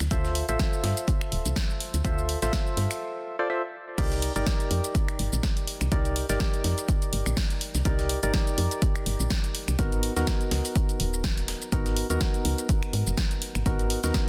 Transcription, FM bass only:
0.00 0.08 D2 medium
0.11 0.43 D2 loud
0.49 0.56 A1 medium
0.84 0.93 G2 loud
1.32 1.42 D1 medium
1.45 1.53 C2 medium
1.94 2.01 D2 medium
2.05 2.36 D2 loud
2.42 2.50 A1 medium
2.77 2.87 G2 medium
3.98 4.30 C2 loud
4.36 4.43 G1 medium
4.71 4.80 F2 loud
5.19 5.29 G1 medium
5.33 5.40 A#1 medium
5.81 5.89 C2 medium
5.92 6.23 C2 loud
6.29 6.37 G1 medium
6.64 6.74 F2 medium
7.13 7.22 G1 medium
7.26 7.34 A#1 medium
7.75 7.82 C2 medium
7.85 8.17 C2 loud
8.23 8.31 G1 medium
8.58 8.68 F2 medium
9.06 9.16 G1 medium
9.20 9.27 A#1 medium
9.68 9.76 C2 medium
9.79 10.10 G#1 loud
10.16 10.24 D#2 medium
10.51 10.61 C#2 loud
11.00 11.55 D#1 medium
11.72 12.04 G#1 loud
12.10 12.18 D#2 medium
12.45 12.55 C#2 loud
12.93 13.03 G#2 medium
13.07 13.14 F#1 medium
13.55 13.63 G#1 medium
13.66 13.97 G#1 loud
14.04 14.11 D#2 medium

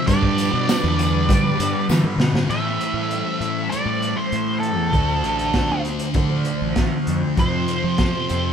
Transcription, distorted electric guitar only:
0.07 1.57 G2 medium
0.07 1.57 D3 medium
0.07 1.56 G3 loud
1.57 1.87 G2 medium
1.57 1.87 D3 medium
1.57 1.87 G3 medium
1.88 2.47 G2 medium
1.88 2.48 D3 medium
1.88 2.49 G3 medium
2.49 3.69 A2 medium
2.49 3.70 E3 medium
2.49 3.73 A3 medium
3.71 4.91 A2 medium
3.71 4.92 E3 medium
3.71 4.92 A3 medium
4.91 6.13 D3 medium
4.91 6.16 A3 medium
4.91 6.14 D4 medium
6.15 7.36 D3 medium
6.15 7.37 A3 medium
6.15 7.37 D4 medium
7.36 8.52 F2 medium
7.36 8.52 C3 medium
7.36 8.52 F3 medium

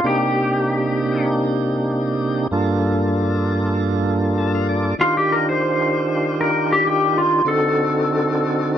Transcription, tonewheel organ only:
0.04 2.47 C3 medium
0.04 2.47 A#3 medium
0.04 2.47 D4 medium
0.04 2.47 D#4 medium
0.04 2.48 G4 medium
2.51 4.94 G2 medium
2.51 4.94 A#3 medium
2.51 4.95 D4 medium
2.51 4.95 F4 medium
2.51 4.95 A4 medium
4.38 4.52 A5 medium
4.55 4.67 F5 medium
4.69 4.97 D5 medium
4.99 7.42 D#3 medium
4.99 7.42 D4 medium
4.99 7.42 F4 medium
4.99 7.42 G4 medium
7.45 8.78 D3 medium
7.45 8.78 C4 medium
7.45 8.78 D#4 medium
7.45 8.78 F#4 medium
7.45 8.78 A4 medium

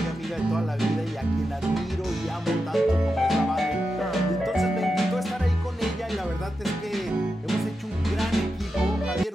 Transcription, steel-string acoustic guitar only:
0.37 0.59 C#3 medium
0.37 0.60 E3 medium
0.37 0.60 A3 medium
0.37 0.60 C#4 medium
0.37 0.60 G4 medium
0.80 0.91 C#3 medium
0.80 0.91 E3 medium
0.80 0.91 A3 medium
0.80 0.91 C#4 medium
0.80 0.92 G4 medium
1.21 1.43 C#3 medium
1.21 1.44 E3 medium
1.21 1.43 A3 medium
1.21 1.44 C#4 medium
1.21 1.44 G4 medium
1.61 1.74 C#3 medium
1.61 1.74 E3 medium
1.61 1.74 A3 medium
1.61 1.74 C#4 medium
1.61 1.74 G4 medium
2.05 2.27 C#3 medium
2.05 2.27 E3 medium
2.05 2.27 A3 medium
2.05 2.27 C#4 medium
2.05 2.27 A4 medium
2.47 2.58 C#3 medium
2.47 2.58 E3 medium
2.47 2.58 A3 medium
2.47 2.59 C#4 medium
2.47 2.59 A4 medium
2.88 3.11 C#3 medium
2.88 3.11 E3 medium
2.88 3.11 A3 medium
2.88 3.11 C#4 medium
2.88 3.11 A4 medium
3.30 3.42 C#3 medium
3.30 3.42 E3 medium
3.30 3.42 A3 medium
3.30 3.42 C#4 medium
3.30 3.42 A4 medium
3.72 3.94 B2 medium
3.72 3.94 F#3 medium
3.72 3.94 B3 medium
3.72 3.94 D4 medium
3.72 3.95 F#4 medium
4.13 4.25 B2 medium
4.13 4.25 F#3 medium
4.13 4.26 B3 medium
4.13 4.25 D4 medium
4.13 4.26 F#4 medium
4.54 4.77 B2 medium
4.54 4.77 F#3 medium
4.54 4.78 B3 medium
4.54 4.78 D4 medium
4.54 4.78 F#4 medium
4.97 5.09 B2 medium
4.97 5.09 F#3 medium
4.97 5.10 B3 medium
4.97 5.09 D4 medium
4.97 5.10 F#4 medium
5.39 5.62 E3 medium
5.39 5.62 B3 medium
5.39 5.62 D4 medium
5.39 5.62 G#4 medium
5.80 5.93 E3 medium
5.80 5.93 B3 medium
5.80 5.93 D4 medium
5.80 5.93 G#4 medium
6.23 6.45 E3 medium
6.23 6.46 B3 medium
6.23 6.46 D4 medium
6.23 6.46 G#4 medium
6.65 6.77 E3 medium
6.65 6.77 B3 medium
6.65 6.77 D4 medium
6.65 6.77 G#4 medium
7.06 7.29 C#3 medium
7.06 7.29 E3 medium
7.06 7.29 A3 medium
7.06 7.29 C#4 medium
7.06 7.29 F#4 medium
7.49 7.61 C#3 medium
7.49 7.61 E3 medium
7.49 7.61 A3 medium
7.49 7.61 C#4 medium
7.49 7.61 F#4 medium
7.90 8.13 C#3 medium
7.90 8.13 E3 medium
7.90 8.13 A3 medium
7.90 8.13 C#4 medium
7.90 8.13 F#4 medium
8.32 8.44 C#3 medium
8.32 8.44 E3 medium
8.32 8.44 A3 medium
8.32 8.44 C#4 medium
8.32 8.44 F#4 medium
8.74 8.97 D3 medium
8.74 8.97 F#3 medium
8.74 8.97 A3 medium
8.74 8.97 C#4 medium
8.74 8.97 F#4 medium
9.15 9.23 D3 medium
9.15 9.23 F#3 medium
9.15 9.23 A3 medium
9.15 9.23 C#4 medium
9.15 9.23 F#4 medium

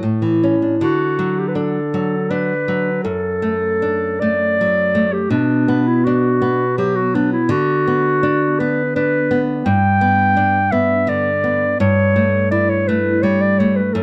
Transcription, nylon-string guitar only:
0.03 0.80 A2 soft
0.22 0.55 E3 soft
0.43 0.75 C#4 soft
0.62 0.82 D4 soft
0.81 2.99 D3 medium
1.19 1.78 F#3 soft
1.55 2.15 D4 soft
1.94 2.52 F#3 soft
2.31 2.89 D4 soft
2.68 3.04 F#3 soft
3.05 5.27 F#2 medium
3.42 4.05 A3 soft
3.82 4.44 D4 soft
4.22 4.80 A3 soft
4.61 5.17 F#3 soft
4.95 5.31 A3 soft
5.30 7.47 B2 medium
5.68 6.27 B3 soft
6.07 6.64 D4 medium
6.42 7.00 B3 soft
6.78 7.36 F#3 soft
7.15 7.51 B3 soft
7.49 9.62 D3 medium
7.87 8.45 B3 soft
8.23 8.81 D4 medium
8.60 9.17 B3 soft
8.96 9.53 D4 soft
9.31 9.67 B3 soft
9.66 11.74 G2 medium
10.01 10.58 B3 soft
10.37 10.93 D4 medium
10.72 11.29 B3 soft
11.07 11.64 D3 soft
11.44 11.79 B3 soft
11.80 13.91 G2 medium
12.16 12.73 A3 soft
12.52 13.08 E4 soft
12.89 13.45 A3 soft
13.23 13.80 G3 soft
13.60 13.95 A3 soft
13.95 14.02 F#2 medium

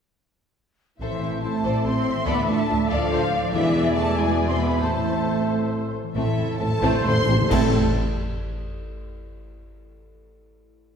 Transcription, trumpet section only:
1.01 2.24 E5 soft
2.28 3.52 D5 medium
3.53 4.14 E5 medium
4.18 4.82 E5 medium
4.83 5.92 E5 medium
6.15 6.57 E4 medium
6.59 7.04 A4 medium
7.04 7.51 C5 medium
7.51 7.71 A4 medium

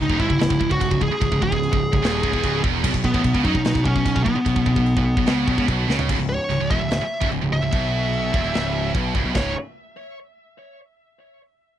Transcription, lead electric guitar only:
0.01 0.20 D#4 medium
0.21 0.71 E4 loud
0.72 1.00 F#4 loud
1.02 1.42 G#4 loud
1.43 2.60 G#4 loud
3.05 3.47 B3 medium
3.44 3.86 D#4 loud
3.84 4.23 C#4 loud
4.24 5.63 B3 medium
6.29 6.70 C#5 medium
6.71 7.28 E5 loud
7.53 8.91 E5 medium
9.35 9.54 C#5 medium

